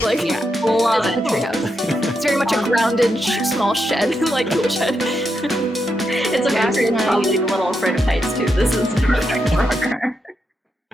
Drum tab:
HH |xxoxxxoxx-oxx-ox|xxoxxxoxx-oxx-ox|xxoxxxoxx-oxx-ox|xxoxxxoxxxoxx-ox|
TB |x-x-x-x-x---x-x-|x-x-x-x-x-x-x-x-|x-x-x-x-x---x-x-|x-x-x-x-x-x-x-x-|
SD |o---o---o---o-o-|o---o---o---o---|o---o---o---o-o-|o---o---o---o---|
BD |----------------|----------------|----------------|----------------|

HH |xxoxxxoxx-oxx-ox|
TB |x-x-x-x-x---x-x-|
SD |o-o-o-o-o-o-o-o-|
BD |o---o---o---o---|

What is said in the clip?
Like Yeah. Love it's it. the treehouse. It's very much a grounded sh- small shed, like tool shed. It's okay. Last Priya's night- probably a little afraid of heights too. This is perfect for her.